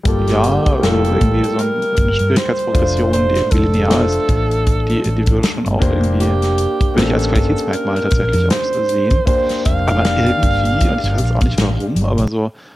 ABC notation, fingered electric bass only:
X:1
M:4/4
L:1/16
Q:"Swing 16ths" 1/4=78
K:Bblyd
V:1 name="Fingered electric bass" clef=bass
G,,,3 z F,,,2 A,,, z3 G,,, G,, z2 F,,,2- | F,,,2 F,,,4 A,,,4 A,,,2 z G,,, F,,,2- | F,,,3 z A,,,2 G,,, z3 B,,, F,, z4 | z2 F,,,4 G,,,2 z G,,, B,,, B,,, A,,, z G,,, B,,, |]